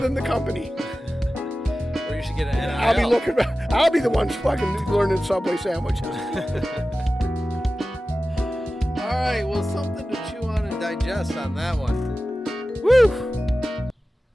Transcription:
Already playing: grand piano G3 B3 E4 F#4 G4, vibraphone B4
0.05 fingered electric bass E1, closed hi-hat
0.18 fingered electric bass F#1, grand piano B3 C#4 E4 G#4, vibraphone E5, closed hi-hat
0.35 snare, closed hi-hat
0.49 vibraphone C#5, closed hi-hat
0.65 muted fingered electric bass stroke, closed hi-hat
0.77 clean electric guitar E4 F#4 B4, snare
0.93 muted fingered electric bass stroke, closed hi-hat
1.07 fingered electric bass E1, closed hi-hat
1.22 kick, closed hi-hat
1.35 grand piano B3 C#4 E4 G#4, closed hi-hat
1.51 closed hi-hat
1.65 vibraphone D#5, muted fingered electric bass stroke, kick, closed hi-hat
1.79 fingered electric bass E1, closed hi-hat
1.94 clean electric guitar E4 F#4 B4, snare
2.09 fingered electric bass G#1, closed hi-hat
2.19 vibraphone A#5
2.24 fingered electric bass G#1, vibraphone G#5, open hi-hat
2.38 kick, closed hi-hat
2.52 fingered electric bass C#2, grand piano B3 C#4 E4 F4, vibraphone F#5, kick, closed hi-hat
2.61 grand piano F#4
2.68 closed hi-hat
2.82 closed hi-hat
2.97 muted fingered electric bass stroke, kick, closed hi-hat
3.11 clean electric guitar E4 F#4 B4, vibraphone E5, snare
3.27 muted fingered electric bass stroke, closed hi-hat
3.41 fingered electric bass B1, closed hi-hat
3.56 closed hi-hat
3.69 grand piano B3 D#4 E4 F#4, kick, closed hi-hat
3.73 vibraphone E5
3.85 closed hi-hat
3.99 vibraphone F#5, muted fingered electric bass stroke, closed hi-hat
4.13 fingered electric bass B1, kick, closed hi-hat
4.28 clean electric guitar E4 F#4 B4, snare
4.43 fingered electric bass C#2, closed hi-hat
4.57 fingered electric bass D#2, clean electric guitar E4 F#4 B4, vibraphone B5, open hi-hat
4.72 closed hi-hat
4.86 fingered electric bass G#1, grand piano B3 D#4 F#4 A#4, vibraphone A#5, closed hi-hat
5.02 closed hi-hat
5.16 closed hi-hat
5.32 muted fingered electric bass stroke, closed hi-hat
5.45 clean electric guitar B3 F#4 A#4, vibraphone G#5, snare
5.60 muted fingered electric bass stroke, closed hi-hat
5.74 fingered electric bass F#1, closed hi-hat
5.88 kick, closed hi-hat
6.02 grand piano B3 D#4 F#4 A#4, vibraphone G#5, closed hi-hat
6.18 closed hi-hat
6.33 vibraphone D#5, muted fingered electric bass stroke, closed hi-hat
6.47 fingered electric bass F#1, closed hi-hat
6.62 clean electric guitar B3 F#4 A#4, snare
6.77 fingered electric bass A#1, closed hi-hat
6.92 fingered electric bass B1, vibraphone F#5, open hi-hat
7.06 kick, closed hi-hat
7.20 fingered electric bass E2, grand piano B3 E4 F#4 G4, kick, closed hi-hat
7.36 snare, closed hi-hat
7.50 closed hi-hat
7.65 muted fingered electric bass stroke, kick, closed hi-hat
7.79 clean electric guitar G3 B3 F#4, snare
7.94 muted fingered electric bass stroke, closed hi-hat
8.08 fingered electric bass D#2, vibraphone E5, closed hi-hat
8.23 closed hi-hat
8.36 grand piano B3 E4 F#4 G4, kick, closed hi-hat
8.52 closed hi-hat
8.66 vibraphone F#5, muted fingered electric bass stroke, closed hi-hat
8.81 fingered electric bass D#2, kick, closed hi-hat
8.96 clean electric guitar G3 B3 F#4, vibraphone D#5, snare
9.10 fingered electric bass E2, closed hi-hat
9.25 fingered electric bass C#2, clean electric guitar G3 B3 F#4, vibraphone E5, open hi-hat
9.40 closed hi-hat
9.53 fingered electric bass F#2, grand piano A#3 C#4 E4 G#4, closed hi-hat
9.69 snare, closed hi-hat
9.83 closed hi-hat
9.99 muted fingered electric bass stroke, closed hi-hat
10.12 clean electric guitar E3 A#3 D#4, snare
10.27 muted fingered electric bass stroke, closed hi-hat
10.42 fingered electric bass E2, closed hi-hat
10.56 kick, closed hi-hat
10.70 grand piano A#3 C#4 E4 A#4, closed hi-hat
10.86 closed hi-hat
11.00 muted fingered electric bass stroke, kick, closed hi-hat
11.14 fingered electric bass E2, closed hi-hat
11.29 clean electric guitar E3 A#3 D#4, snare
11.43 fingered electric bass F#2, closed hi-hat
11.59 fingered electric bass F#1, open hi-hat
11.73 kick, closed hi-hat
11.86 fingered electric bass B1, grand piano A#3 C#4 D#4 F#4, kick, closed hi-hat
11.91 vibraphone F#4
12.10 vibraphone G#4
12.17 closed hi-hat
12.29 vibraphone F#4
12.45 clean electric guitar D#4 F#4 A#4, vibraphone G#4, snare, closed hi-hat
12.69 vibraphone A#4
12.75 muted fingered electric bass stroke, closed hi-hat
12.89 fingered electric bass C#2, vibraphone C#5
13.03 grand piano A#3 C#4 D#4 F#4, kick, closed hi-hat
13.07 vibraphone B4
13.20 muted fingered electric bass stroke
13.33 fingered electric bass B1, closed hi-hat
13.37 vibraphone D#5
13.48 kick
13.63 clean electric guitar D#4 F#4 A#4, snare, closed hi-hat
13.78 fingered electric bass B1

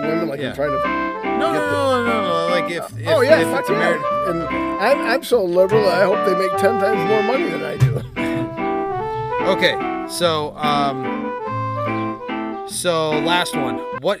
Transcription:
Already playing: accordion E5
0.03 hollow-body jazz guitar A3 C4 E4 A4
0.45 upright bass C2
0.66 accordion D5
0.84 hollow-body jazz guitar G3 C4 D4 E4, accordion C5
1.14 accordion A4
1.23 hollow-body jazz guitar G3 C4 D4 E4, accordion G4
1.56 accordion B4
1.66 upright bass G1
1.90 accordion C5
2.06 hollow-body jazz guitar G3 B3 D4 G4, accordion D5
2.48 hollow-body jazz guitar G3 B3 D4 G4
2.89 upright bass A1
3.11 accordion A4
3.29 hollow-body jazz guitar A3 B3 C4 E4, accordion B4
3.67 hollow-body jazz guitar A3 B3 C4 E4, accordion D5
3.86 accordion C5
4.04 accordion D5
4.11 upright bass C2
4.27 accordion E5
4.46 hollow-body jazz guitar G3, accordion C5
4.50 hollow-body jazz guitar C4 D4 E4
4.90 hollow-body jazz guitar G3 C4 D4 E4
5.33 upright bass D2
5.57 accordion A4
5.71 hollow-body jazz guitar F#3 A3 D4 F#4, accordion B4
6.12 hollow-body jazz guitar F#3 A3 D4 F#4, accordion D5
6.53 upright bass G1, accordion G4
6.92 hollow-body jazz guitar G3 B3 D4 G4, violin B4
7.05 violin A4
7.34 hollow-body jazz guitar G3 B3 D4 G4, violin G4
7.75 upright bass E1
8.16 hollow-body jazz guitar G3 B3 D4 E4
8.40 accordion E4
8.57 hollow-body jazz guitar G3 B3 D4 E4, accordion G4
8.90 accordion F#4
8.99 upright bass C2, accordion A4
9.31 accordion B4
9.39 hollow-body jazz guitar G3 C4 E4 G4, accordion A4
9.71 accordion G4
9.80 hollow-body jazz guitar G3 C4 E4 G4, accordion F#4
10.03 accordion E4
10.22 upright bass G1
10.63 hollow-body jazz guitar A3 B3 D4 G4
10.88 accordion G4
11.04 hollow-body jazz guitar A3 B3 D4 G4, accordion B4
11.13 accordion C5
11.23 accordion B4
11.39 accordion A4
11.46 upright bass A1, accordion C5
11.77 accordion D5
11.86 hollow-body jazz guitar A3 C4 E4 G4, accordion C5
12.20 accordion B4
12.28 hollow-body jazz guitar A3 C4 E4 G4, accordion A4
12.51 accordion G4
12.71 upright bass E1
13.11 hollow-body jazz guitar B3 D4 E4 G4
13.36 accordion B4
13.53 hollow-body jazz guitar B3 D4 E4 G4, accordion G4
13.76 accordion B4
13.92 upright bass C2, accordion C5

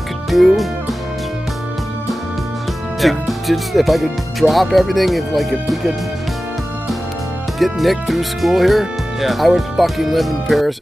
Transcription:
Already playing: grand piano A#3 C4 F4, tenor saxophone D4, string section D5 D6
0.00 fingered electric bass E1
0.27 fingered electric bass F1, grand piano A3 D#4 F4, tenor saxophone F4, string section C5 C6, kick, closed hi-hat, tambourine
0.43 high conga
0.57 fingered electric bass D2, closed hi-hat, muted conga, high conga
0.82 tenor saxophone D4
0.87 fingered electric bass C2, grand piano A3 D#4 F4, tenor saxophone D#4, snare, closed hi-hat, tambourine
1.18 closed hi-hat, muted conga, low conga
1.32 fingered electric bass A#1
1.47 fingered electric bass A#2, grand piano A#3 D4 A4, tenor saxophone D4, string section D5 D6, kick, closed hi-hat, tambourine, muted conga
1.78 fingered electric bass A2, kick, closed hi-hat, muted conga, high conga
1.93 high conga
2.07 grand piano A#3 C#4 A4, tenor saxophone D4, muted fingered electric bass stroke, snare, closed hi-hat, tambourine
2.15 grand piano D4
2.22 fingered electric bass F2, high conga
2.37 fingered electric bass A#2, kick, closed hi-hat, muted conga, low conga
2.53 snare
2.67 fingered electric bass F1, grand piano F3 A3 E4, tenor saxophone E4, string section E5 E6, kick, closed hi-hat, tambourine, muted conga
2.83 high conga
2.98 fingered electric bass C2, closed hi-hat, high conga
3.27 fingered electric bass A1, grand piano A3 E4 F4, tenor saxophone G4, snare, closed hi-hat, tambourine
3.58 tenor saxophone F4, closed hi-hat, low conga
3.73 fingered electric bass F1
3.87 fingered electric bass C2, grand piano A#3 C4 F4, string section F5 F6, kick, closed hi-hat, tambourine, muted conga
4.18 fingered electric bass A#1, kick, closed hi-hat, muted conga, high conga
4.33 snare, high conga
4.47 fingered electric bass G1, grand piano E3 A#3 C4, tenor saxophone D4, snare, closed hi-hat, tambourine, muted conga
4.64 high conga
4.78 fingered electric bass E1, kick, closed hi-hat, muted conga, low conga
5.07 fingered electric bass F1, grand piano A3 D#4 F4, tenor saxophone D#4, string section G5 G6, kick, closed hi-hat, tambourine, muted conga
5.23 high conga
5.38 fingered electric bass C2, closed hi-hat, high conga
5.67 fingered electric bass A1, grand piano A3 D#4 F4, snare, closed hi-hat, tambourine
5.98 closed hi-hat, low conga
6.12 fingered electric bass F1, snare
6.27 fingered electric bass A#1, grand piano A#3 D4 A4, tenor saxophone F4, string section F5 F6, kick, closed hi-hat, tambourine
6.58 fingered electric bass A1, tenor saxophone D4, kick, closed hi-hat, muted conga, high conga
6.74 high conga
6.87 fingered electric bass F1, grand piano A#3 D4 A4, tenor saxophone C4, snare, closed hi-hat, tambourine, muted conga
7.04 high conga
7.18 fingered electric bass E1, closed hi-hat, muted conga, low conga
7.48 fingered electric bass F1, grand piano F3 A3 E4, tenor saxophone E4, string section E5 E6, kick, closed hi-hat, tambourine
7.63 high conga
7.78 fingered electric bass C2, closed hi-hat, muted conga, high conga
8.07 grand piano A3 F4 E5, tenor saxophone F4, snare, closed hi-hat, tambourine
8.38 fingered electric bass F2, closed hi-hat, low conga
8.54 snare
8.62 tenor saxophone A#4
8.68 fingered electric bass C2, grand piano A#3 C4 E4, tenor saxophone A4, string section D5 D6, kick, closed hi-hat, tambourine, muted conga
8.76 grand piano F4
8.98 fingered electric bass A#1, kick, closed hi-hat, muted conga, high conga
9.14 snare, high conga
9.28 fingered electric bass G1, grand piano A#3 C4 G4, tenor saxophone D4, snare, closed hi-hat, tambourine
9.44 high conga
9.59 fingered electric bass E1, kick, closed hi-hat, low conga
9.88 fingered electric bass F1, grand piano G#3 D#4 F4, tenor saxophone D#4, string section D#5 D#6, kick, closed hi-hat, tambourine, muted conga, low conga
9.94 grand piano A3
10.04 high conga
10.19 fingered electric bass C2, tenor saxophone C4, closed hi-hat, muted conga, high conga
10.49 fingered electric bass A1, grand piano A3 D#4 F4, tenor saxophone G4, snare, closed hi-hat, tambourine

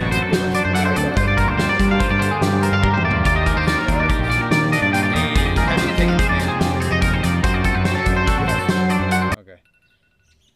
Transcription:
Already playing: clean electric guitar F#2 F#3 C4 D4 F#4
0.00 fingered electric bass A1, clean electric guitar F#4
0.11 clean electric guitar F#2 C5, closed hi-hat
0.22 clean electric guitar A4
0.32 fingered electric bass F#3, clean electric guitar C5, snare, closed hi-hat
0.54 clean electric guitar D4 D5, closed hi-hat
0.65 fingered electric bass F#2, clean electric guitar C5
0.73 clean electric guitar F#2 A4 F#5, snare, closed hi-hat
0.85 clean electric guitar C5
0.95 fingered electric bass D2, clean electric guitar C4 D5, closed hi-hat
1.16 clean electric guitar G2 F4 C5, fingered electric bass G2, kick, closed hi-hat
1.28 clean electric guitar D5
1.37 clean electric guitar A#3 A#4, kick, closed hi-hat
1.48 fingered electric bass D2, clean electric guitar C5
1.57 clean electric guitar G3 C5, snare, closed hi-hat
1.69 clean electric guitar D5
1.77 fingered electric bass G3, clean electric guitar D4, kick, snare, closed hi-hat
1.91 clean electric guitar F5
1.99 clean electric guitar F4 C5, kick, closed hi-hat
2.09 fingered electric bass G2, clean electric guitar G4 D5
2.19 clean electric guitar D3 C5, closed hi-hat
2.31 clean electric guitar G#4
2.41 fingered electric bass G2, clean electric guitar G4, snare, closed hi-hat
2.62 clean electric guitar C4 A#4, closed hi-hat
2.72 fingered electric bass G2, clean electric guitar D4 F5
2.83 clean electric guitar G2 G4 A#4, kick
2.94 clean electric guitar C5, mid tom
3.04 fingered electric bass E2, clean electric guitar A#3 D5
3.11 floor tom
3.24 clean electric guitar D#2 F4 D5, fingered electric bass D#2, kick, closed hi-hat
3.35 clean electric guitar G4 D#5
3.46 clean electric guitar G#3 A#4, kick, closed hi-hat
3.56 fingered electric bass D#2, clean electric guitar A#3 C5
3.67 clean electric guitar D#3 D5, snare, closed hi-hat
3.78 clean electric guitar A#4
3.88 fingered electric bass D#2, clean electric guitar D4, kick, closed hi-hat
4.00 clean electric guitar D5
4.09 clean electric guitar G4 A#4, kick, closed hi-hat
4.19 fingered electric bass A#1, clean electric guitar G4
4.28 clean electric guitar A#2 D5, snare, closed hi-hat
4.41 clean electric guitar A#4
4.51 fingered electric bass D#3, clean electric guitar D5, snare, closed hi-hat
4.72 clean electric guitar D4 D#5, snare, closed hi-hat
4.82 fingered electric bass G2, clean electric guitar D5
4.93 clean electric guitar D#2 F4 G5, closed hi-hat
5.03 clean electric guitar G4 D5
5.13 fingered electric bass E2, clean electric guitar A#3 D#5, closed hi-hat
5.34 clean electric guitar F2 G#4 C5, fingered electric bass F2, kick, closed hi-hat
5.46 clean electric guitar D5
5.56 clean electric guitar G#3 A#4, kick, snare, closed hi-hat
5.68 fingered electric bass C2, clean electric guitar C5
5.77 clean electric guitar F3 C5, snare, closed hi-hat
5.88 clean electric guitar D#5
5.98 fingered electric bass F3, clean electric guitar C4, kick, snare, closed hi-hat
6.08 clean electric guitar D#4 F5
6.19 clean electric guitar G#4 C5, kick, closed hi-hat
6.29 fingered electric bass F2, clean electric guitar D5
6.39 clean electric guitar C3 C5, snare, closed hi-hat
6.48 clean electric guitar G#4
6.59 fingered electric bass F2, clean electric guitar G4, snare, closed hi-hat
6.80 clean electric guitar C4 G#4, closed hi-hat
6.91 fingered electric bass F2, clean electric guitar D#4 D#5
7.02 clean electric guitar D#2 A#4, kick, closed hi-hat
7.14 clean electric guitar C5
7.23 clean electric guitar F2 D5, fingered electric bass F2, snare, closed hi-hat
7.43 clean electric guitar F#2 F#4 C5, fingered electric bass F#2, kick, closed hi-hat
7.54 clean electric guitar D5
7.64 clean electric guitar C4 A4, kick, closed hi-hat
7.75 fingered electric bass F#2, clean electric guitar B4
7.84 clean electric guitar F#3 C5, snare, closed hi-hat
7.95 clean electric guitar A4
8.05 fingered electric bass F#2, clean electric guitar D4, kick, closed hi-hat
8.17 clean electric guitar C5
8.26 clean electric guitar F#4 A4, kick, snare, closed hi-hat
8.38 fingered electric bass A1, clean electric guitar F#4
8.47 clean electric guitar F#2 C5, closed hi-hat
8.59 clean electric guitar A4
8.69 fingered electric bass F#3, clean electric guitar C5, snare, closed hi-hat
8.89 clean electric guitar D4 D5, closed hi-hat
9.00 fingered electric bass F#2, clean electric guitar C5
9.09 clean electric guitar F#2 F#5, closed hi-hat
9.22 clean electric guitar C5
9.31 clean electric guitar E2

